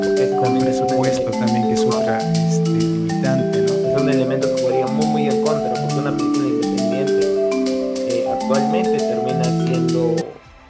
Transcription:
0.00 0.31 G4 loud
0.00 0.16 E5 medium
0.00 maracas medium
0.17 0.61 D5 medium
0.17 maracas medium
0.32 0.61 F#5 medium
0.45 0.75 C4 medium
0.45 maracas medium
0.60 0.89 C5 medium
0.60 maracas medium
0.76 1.19 F#5 medium
0.88 1.04 C5 medium
0.88 maracas medium
1.04 1.48 C5 medium
1.04 maracas medium
1.33 1.62 A3 medium
1.33 maracas medium
1.47 1.92 F#5 medium
1.47 maracas medium
1.63 1.76 A4 medium
1.77 2.07 A4 medium
1.77 maracas medium
1.91 2.36 E5 medium
1.91 maracas medium
2.07 2.36 G5 medium
2.20 2.51 E3 medium
2.20 maracas medium
2.35 maracas medium
2.51 2.95 A4 medium
2.65 2.79 E4 medium
2.65 maracas medium
2.80 3.24 E4 medium
2.80 maracas medium
3.09 3.39 G3 medium
3.09 maracas soft
3.24 3.68 E5 medium
3.24 maracas medium
3.39 3.52 G4 medium
3.53 3.83 G4 medium
3.53 maracas soft
3.67 4.13 D5 medium
3.67 maracas medium
3.84 4.13 E5 medium
3.98 4.27 C4 medium
3.98 maracas medium
4.12 4.41 C5 medium
4.12 maracas medium
4.27 4.71 D5 medium
4.42 4.56 C5 medium
4.42 maracas medium
4.57 5.01 C5 medium
4.57 maracas medium
4.71 5.01 G5 medium
4.86 5.16 A3 medium
4.86 maracas medium
5.01 5.45 F#5 medium
5.01 maracas medium
5.16 5.29 A4 medium
5.30 5.60 A4 medium
5.30 maracas medium
5.45 5.90 E5 medium
5.45 maracas medium
5.60 5.90 F#5 medium
5.75 6.05 D3 medium
5.75 maracas medium
5.89 6.19 D4 medium
5.89 maracas medium
6.05 6.49 E4 medium
6.19 6.33 D4 medium
6.19 maracas medium
6.34 6.78 D4 medium
6.34 maracas medium
6.48 6.78 A4 medium
6.62 6.93 G3 medium
6.62 maracas medium
6.78 7.22 E5 medium
6.78 maracas medium
6.92 7.06 G4 medium
7.07 7.37 G4 medium
7.07 maracas medium
7.21 7.66 D5 medium
7.21 maracas medium
7.36 7.66 E5 medium
7.52 7.81 C4 medium
7.52 maracas medium
7.66 7.95 C5 medium
7.66 maracas medium
7.81 8.26 D5 medium
7.96 8.09 C5 medium
7.96 maracas medium
8.10 8.55 C5 medium
8.10 maracas medium
8.26 8.55 G5 medium
8.40 8.70 A3 medium
8.40 maracas medium
8.54 9.00 F#5 medium
8.54 maracas medium
8.71 8.85 A4 medium
8.84 9.15 A4 medium
8.84 maracas soft
8.99 9.44 E5 medium
8.99 maracas medium
9.14 9.44 F#5 medium
9.29 9.59 E3 medium
9.29 maracas medium
9.44 9.73 E4 medium
9.44 maracas medium
9.60 10.03 F#4 medium
9.74 9.88 E4 medium
9.74 maracas soft
9.88 10.21 E4 medium
9.88 maracas medium
10.03 10.21 B4 medium
10.17 10.21 G3 medium
10.17 maracas soft

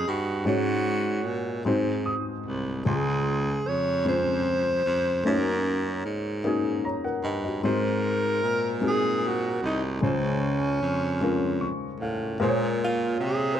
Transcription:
0.00 0.49 D#3 soft
0.00 0.50 A#3 medium
0.00 0.45 C#4 medium
0.00 0.45 D#4 medium
0.00 0.47 F#4 medium
0.00 0.10 G#4 medium
0.00 0.47 C#5 medium
0.00 0.49 D5 soft
0.00 0.45 D#5 medium
0.08 0.44 G2 medium
0.08 0.48 F#4 medium
0.45 1.62 G#2 medium
0.45 1.28 G#2 loud
0.45 1.59 G#3 medium
0.45 1.59 C#4 medium
0.45 1.60 D#4 medium
0.45 1.60 F#4 medium
0.45 1.63 F#4 medium
0.45 1.61 C#5 medium
1.27 1.63 A#2 medium
1.65 2.15 G#2 medium
1.65 2.82 G#2 medium
1.65 2.79 G#3 medium
1.65 2.80 C4 medium
1.65 2.79 D#4 medium
1.65 2.80 F#4 medium
1.65 2.80 C5 medium
2.06 2.82 D#6 medium
2.46 2.83 C2 medium
2.85 3.61 C#2 medium
2.85 4.01 C#3 soft
2.85 3.99 G#3 medium
2.85 3.99 C#4 medium
2.85 3.99 F4 medium
2.85 3.69 G#4 medium
2.85 4.00 C6 medium
3.67 4.82 F2 medium
3.67 4.06 C#5 medium
4.05 5.18 G#3 medium
4.05 5.19 C4 soft
4.05 5.19 C#4 soft
4.05 5.19 F4 soft
4.05 5.20 C5 medium
4.05 5.30 C5 loud
4.85 5.22 F2 medium
5.24 6.01 F#2 medium
5.24 5.31 A3 medium
5.24 6.38 C#4 medium
5.24 6.38 D#4 medium
5.24 6.39 F#4 medium
5.24 6.39 C#5 medium
5.28 6.41 A#3 medium
5.28 6.16 A#4 medium
6.05 6.93 G#2 medium
6.44 7.57 A#3 medium
6.44 7.58 C#4 medium
6.44 7.58 D#4 medium
6.44 6.85 F#4 medium
6.44 6.85 G#4 medium
6.85 7.04 C#5 soft
6.85 7.03 A#5 medium
7.04 7.42 A#4 medium
7.04 7.42 F#5 medium
7.23 7.60 G2 medium
7.23 7.43 D#5 medium
7.44 7.63 F#4 soft
7.44 7.82 D#5 medium
7.63 8.39 G#2 medium
7.63 8.79 G#2 soft
7.63 8.76 G#3 medium
7.63 8.77 C4 medium
7.63 8.77 D#4 medium
7.63 8.77 F#4 medium
7.63 8.80 A#4 loud
7.63 8.78 C5 medium
8.43 9.58 A#2 medium
8.81 9.95 G#3 medium
8.81 9.95 C4 medium
8.81 9.95 D#4 medium
8.81 9.96 F#4 medium
8.81 9.96 G#4 medium
8.87 9.28 G#4 medium
9.27 9.64 F#4 medium
9.62 9.99 C2 medium
9.62 9.82 D#4 medium
10.01 10.78 C#2 medium
10.01 11.17 C#3 medium
10.01 11.15 G#3 medium
10.01 11.15 C#4 medium
10.01 11.16 F4 medium
10.01 11.16 C5 medium
10.06 11.99 C#4 medium
10.82 11.70 F2 medium
11.21 12.34 G#3 medium
11.21 12.35 C#4 medium
11.21 12.35 F4 medium
11.21 12.35 A#4 medium
11.61 11.98 C#6 medium
12.00 12.37 A2 medium
12.00 12.38 F5 medium
12.40 13.16 A#2 loud
12.40 13.56 A#2 medium
12.40 13.53 G#3 medium
12.40 13.53 A#3 medium
12.40 13.54 F4 medium
12.40 13.54 G#4 medium
12.40 12.48 C5 medium
12.49 13.57 C#5 medium
12.84 13.25 F4 medium
13.20 13.59 C3 medium
13.20 13.57 G#4 medium
13.55 13.59 C5 medium

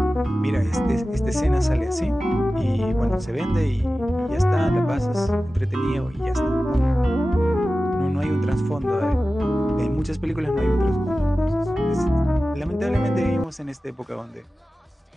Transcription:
0.00 0.24 C#2 medium
0.00 0.14 F#4 medium
0.15 0.22 B3 medium
0.25 0.54 G#2 medium
0.25 0.55 G#3 medium
0.25 0.55 B3 medium
0.25 0.55 C#4 medium
0.25 0.55 D#4 medium
0.25 0.54 E4 medium
0.55 0.65 F#2 medium
0.65 0.73 E2 medium
0.72 0.83 C#2 medium
0.72 0.83 F#3 medium
0.72 0.83 G#3 medium
0.72 0.83 A#3 medium
0.72 0.88 B3 medium
0.72 0.83 C#4 medium
0.72 0.84 E4 medium
0.85 1.01 C#2 medium
0.85 1.03 A#3 medium
1.02 1.19 G#3 medium
1.02 muted upright bass stroke soft
1.14 1.43 B1 medium
1.14 1.33 A3 medium
1.34 1.47 D4 medium
1.43 1.72 C2 medium
1.43 1.64 F#4 medium
1.62 1.78 D#4 medium
1.73 2.02 D2 medium
1.73 1.87 E4 medium
1.86 1.97 F#4 medium
1.95 2.09 E4 medium
2.02 2.19 B1 medium
2.07 2.22 D4 medium
2.20 2.31 G3 medium
2.20 2.31 A3 medium
2.20 2.31 B3 medium
2.20 2.31 C4 medium
2.20 2.32 E4 medium
2.20 2.38 F#4 medium
2.20 muted upright bass stroke soft
2.31 2.60 A1 medium
2.37 2.52 G4 medium
2.53 2.64 E4 medium
2.60 2.90 G1 medium
2.60 2.78 C4 medium
2.78 2.95 A3 medium
2.91 3.19 G#1 medium
2.91 3.09 A#3 medium
3.09 3.16 F#3 medium
3.20 3.49 A#1 medium
3.39 3.49 G3 medium
3.39 3.49 A3 medium
3.39 3.50 B3 medium
3.39 3.50 D4 medium
3.39 3.50 E4 medium
3.49 3.78 G1 medium
3.79 4.07 D2 medium
3.83 3.98 C4 medium
3.99 4.12 A#3 medium
4.08 4.18 E2 medium
4.08 4.28 B3 medium
4.18 4.28 D2 medium
4.28 4.38 B1 medium
4.28 4.40 D4 medium
4.39 4.67 G2 loud
4.39 4.58 F#4 loud
4.56 4.67 F3 medium
4.56 4.67 A3 medium
4.56 4.67 B3 medium
4.56 4.67 D4 medium
4.56 4.72 E4 medium
4.56 4.68 F4 medium
4.68 4.96 B2 loud
4.68 4.87 F4 medium
4.85 5.00 D4 medium
4.97 5.26 A2 medium
4.97 5.14 B3 medium
5.14 5.26 G3 medium
5.26 5.55 E2 medium
5.26 5.39 G#3 medium
5.56 5.85 G2 medium
5.74 5.85 B3 medium
5.74 5.85 C4 medium
5.74 5.85 D4 medium
5.74 5.85 E4 medium
5.74 5.85 G4 medium
5.85 6.14 C2 medium
6.15 6.44 B1 medium
6.20 6.34 F#4 medium
6.35 6.73 B3 medium
6.35 6.73 C4 medium
6.35 6.73 D4 medium
6.35 6.50 D#4 medium
6.35 6.73 E4 medium
6.35 6.73 G4 medium
6.44 6.73 A1 medium
6.49 6.64 E4 medium
6.64 6.79 D4 medium
6.74 7.03 C2 medium
6.78 6.96 C4 medium
6.94 7.09 B3 medium
7.03 7.32 D2 medium
7.03 7.86 F#3 medium
7.03 7.86 A#3 medium
7.03 7.86 C4 medium
7.03 7.86 D4 medium
7.03 7.86 F4 medium
7.07 7.18 A#3 medium
7.16 7.28 D4 medium
7.27 7.38 F4 medium
7.32 7.62 D#2 medium
7.36 7.56 A#4 medium
7.54 7.68 G#4 loud
7.63 7.91 F2 medium
7.67 8.12 F#4 medium
7.92 8.21 F#2 medium
8.22 8.51 G2 loud
8.22 8.66 G3 medium
8.22 8.66 A3 medium
8.22 8.66 B3 medium
8.22 8.67 D4 medium
8.22 8.66 F#4 medium
8.52 8.80 A2 medium
8.81 9.10 G2 medium
8.81 8.99 G4 medium
9.01 9.16 D4 loud
9.11 9.39 D2 medium
9.11 9.25 B3 medium
9.23 9.35 G3 medium
9.34 9.45 A3 medium
9.40 9.68 C#2 medium
9.40 9.85 G#3 medium
9.40 10.01 G#3 medium
9.40 9.85 B3 medium
9.40 9.85 C#4 medium
9.40 9.85 D#4 medium
9.40 9.84 E4 medium
9.69 9.98 B1 medium
9.99 10.27 F#1 medium
10.28 10.57 A#1 medium
10.47 10.62 G#4 medium
10.57 10.87 B1 medium
10.57 11.02 F#3 medium
10.57 11.02 A3 medium
10.57 11.02 B3 medium
10.57 11.02 D4 medium
10.57 11.02 F#4 medium
10.57 10.77 A4 loud
10.78 10.93 G4 medium
10.87 11.16 G1 medium
10.87 11.06 F#4 medium
11.07 11.22 E4 loud
11.18 11.46 F#1 medium
11.18 11.37 D4 medium
11.38 11.52 D#4 medium
11.47 11.76 A1 medium
11.47 11.65 E4 medium
11.66 11.80 F#4 medium
11.76 12.05 B1 medium
11.76 12.20 F3 medium
11.76 12.20 G#3 medium
11.76 12.21 B3 medium
11.76 12.21 D4 medium
11.76 12.21 E4 medium
11.76 11.95 G#4 medium
11.96 12.10 F4 medium
12.07 12.35 C2 medium
12.07 12.25 E4 medium
12.25 12.40 D#4 medium
12.36 12.65 D2 medium
12.36 12.55 D4 medium
12.57 12.71 F3 medium
12.66 12.94 E2 medium
12.66 12.86 G#3 medium
12.85 12.98 B3 medium
12.94 13.24 A2 medium
12.94 13.39 G3 medium
12.94 13.39 A3 medium
12.94 13.39 C4 medium
12.94 13.44 C4 medium
12.94 13.39 E4 medium
12.94 13.39 B4 medium
13.25 13.44 G2 medium

